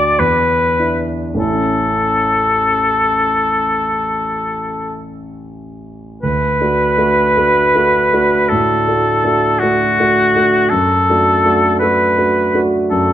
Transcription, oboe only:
Already playing: D5
0.19 B4
1.39 A4
6.22 B4
8.48 A4
9.59 F#4
10.69 A4
11.79 B4
12.90 A4

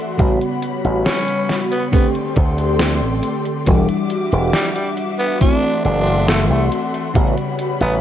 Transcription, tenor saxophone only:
1.05 C#4
1.72 B3
1.92 B3
4.54 G3
4.76 G3
5.19 B3
5.41 D4
5.85 D4
6.29 A3
6.51 A3
7.82 B3

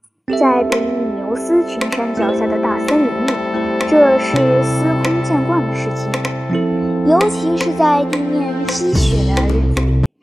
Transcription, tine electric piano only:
0.28 C4 G4 A4
0.33 E5
2.17 A3 E4 G4
2.22 B4
2.29 C5
3.54 A3 E4 G4 C5
4.34 C3 C4 E4
4.39 A4
6.50 F3 C4 E4
6.55 A4
8.93 C3 C4 E4
8.98 A4

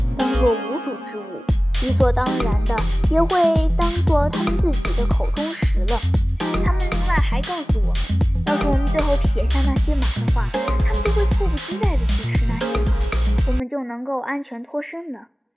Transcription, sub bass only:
Already playing: A#2
0.33 A#1
1.49 F1
1.89 F2
2.40 F1
2.78 F1
3.18 F1
3.56 F1
3.95 F2
4.47 F1
4.85 F1
5.25 F1
5.62 F1
6.02 F2
6.54 F1
6.92 F1
7.32 F1
7.69 F1
8.09 F2
8.61 F1
8.99 F1
9.39 C2
9.76 A#1
10.16 A#2
10.68 A#1
11.06 A#1
11.45 A#1
11.83 A#1
12.23 A#2
12.75 A#1
13.12 A#1
13.52 A#1

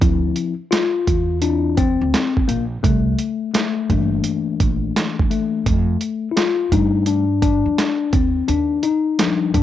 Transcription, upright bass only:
0.02 D2
1.07 E2
2.01 D2
2.49 A#1
2.84 C2
3.90 G1
4.60 A#1
5.66 F2
6.72 G2
7.66 F2
8.13 D#2
8.49 D#2
9.54 G2

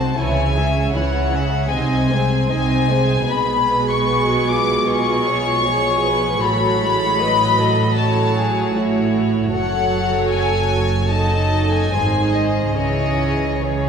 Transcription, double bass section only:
0.17 C#2
0.93 C#2
1.72 C2
2.50 C2
3.29 B1
6.42 A1
9.53 F#1
11.91 G#1
12.76 C#2

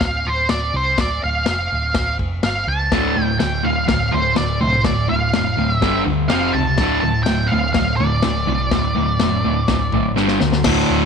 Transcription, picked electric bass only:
0.01 D1
0.25 D1
0.50 D1
0.73 C2
0.98 D1
1.23 D1
1.48 F1
1.72 D1
1.95 D1
2.19 F1
2.43 G1
2.67 C#2
2.92 D1
3.16 D1
3.41 D1
3.64 D1
3.88 D1
4.14 D1
4.38 D1
4.63 C2
4.85 D1
5.10 D1
5.34 F1
5.58 D1
5.82 G1
6.07 D2
6.30 F1
6.54 C#2
6.78 D1
7.03 D1
7.27 D1
7.52 D1
7.75 D1
8.00 D1
8.24 D1
8.47 C2
8.72 D1
8.96 D1
9.19 F1
9.44 D1
9.68 D1
9.92 A1
10.16 G1
10.41 D2
10.64 D1
10.90 D1

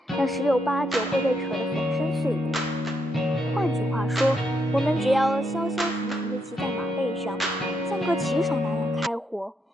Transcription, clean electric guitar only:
0.09 F#3 C#4 F4
0.13 A#4
1.12 F#3 C#4 F4 A#4
1.52 F#3 C#4 F4 A#4
1.72 D#3 A#3 F#4 C#5
3.15 D#3 A#3 F#4 C#5
3.34 B2 B3 D#4
3.38 A#4
4.36 B2 B3 D#4 A#4
4.77 B2 B3 D#4 A#4
4.96 G#3 D#4 F#4 B4
6.58 F#3 C#4 F4
6.62 A#4
7.61 F#3 C#4 F4 A#4
8.01 F#3 C#4 F4 A#4
8.20 D#3 A#3 F#4 C#5

